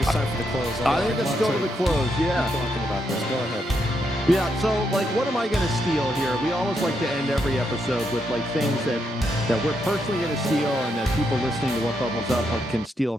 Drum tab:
CC |------|x-----|------|x-----|
HH |x-x-x-|--x-x-|x-x-x-|--x-x-|
SD |----o-|----o-|----o-|----o-|
BD |o-----|o-----|o-----|o-----|

CC |------|x-----|------|
HH |x-x-x-|--x-x-|x-x-x-|
SD |----o-|----o-|----o-|
BD |o-----|o-----|o-----|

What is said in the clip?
it's time for the close. I think I'd let's go to the close. Yeah. Talking about this. Go ahead. Yeah. So, like, what am I going to steal here? We always like to end every episode with like things that that we're personally going to steal, and that people listening to what bubbles up can steal